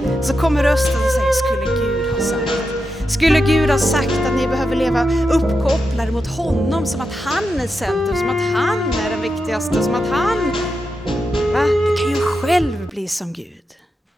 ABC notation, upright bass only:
X:1
M:4/4
L:1/8
Q:"Swing" 1/4=74
K:Cm
V:1 name="Upright bass" clef=bass
C,,4 G,,,3 A,,, | G,,,4 C,,3 C, | F,,2- (3F,, G,, _G,, A,,2 F,,2 | B,,,3 _C,, F,,4 |]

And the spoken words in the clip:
Så kommer rösten som säger, skulle Gud ha sagt? Skulle Gud ha sagt att ni behöver leva uppkopplade mot honom som att han är centrum, som att han är den viktigaste och som att han... Va? Du kan ju själv bli som Gud.